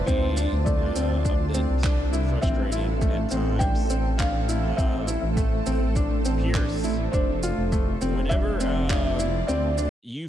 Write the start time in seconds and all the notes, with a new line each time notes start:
Already playing: F4 C5 D5 A5
0.06 D2 C4 D4 C5, kick, shaker
0.25 A4
0.37 D4, shaker
0.51 D2
0.65 A3 D5, kick, shaker
0.96 D2 C4 F5, shaker
1.25 D4, kick, shaker
1.54 D2 C4, shaker
1.69 C2
1.84 D4, kick, clap, shaker
2.13 E4, shaker
2.41 A1 A3 C4 E5, kick, shaker
2.72 E4, shaker
3.01 A3, kick, shaker
3.31 A1 C4, shaker
3.59 D4 G5, kick, shaker
3.90 C4, shaker
4.18 D4 F5, kick, clap, shaker
4.49 E4, shaker
4.77 A1 C4 E5, kick, shaker
5.07 E4, shaker
5.22 A1
5.37 A3, kick, shaker
5.66 A1 C4, shaker
5.96 D4, kick, shaker
6.25 C4, shaker
6.55 D4, kick, clap, shaker
6.84 E4, shaker
7.12 F1 D4 F4 C5, kick, shaker
7.21 C5
7.26 D5
7.43 F4, shaker
7.57 F1
7.72 A3, kick, shaker
8.01 F1 C4, shaker
8.19 A5
8.29 D4 E5, kick, shaker
8.60 C4, shaker
8.90 D4, kick, clap, shaker
9.19 E4, shaker
9.47 D2 C4 D4 D5, shaker
9.55 A4
9.78 D4 F5, shaker